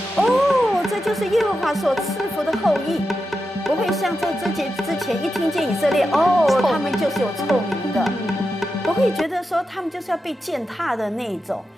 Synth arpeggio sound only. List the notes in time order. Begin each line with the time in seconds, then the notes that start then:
0.28 G3
0.50 G3
0.62 D4
0.73 A3
0.84 G3
0.95 A3
1.07 G3
1.18 G3
1.29 G3
1.52 G3
1.75 G3
2.08 G3
2.31 G3
2.42 D4
2.53 A3
2.65 G3
2.76 A3
2.87 G3
2.98 G3
3.10 G3
3.33 G3
3.55 G3
3.88 G3
4.11 G3
4.23 D4
4.33 A3
4.45 G3
4.56 A3
4.68 G3
4.79 G3
4.90 G3
5.13 G3
5.36 G3
5.69 G3
5.91 G3
6.03 D4
6.14 A3
6.26 G3
6.37 A3
6.48 G3
6.59 G3
6.71 G3
6.93 G3
7.16 G3
7.49 G3
7.72 G3
7.84 D4
7.95 A#3
8.06 G3
8.17 A3
8.29 G3
8.40 G3
8.52 G3
8.74 G3
8.97 G3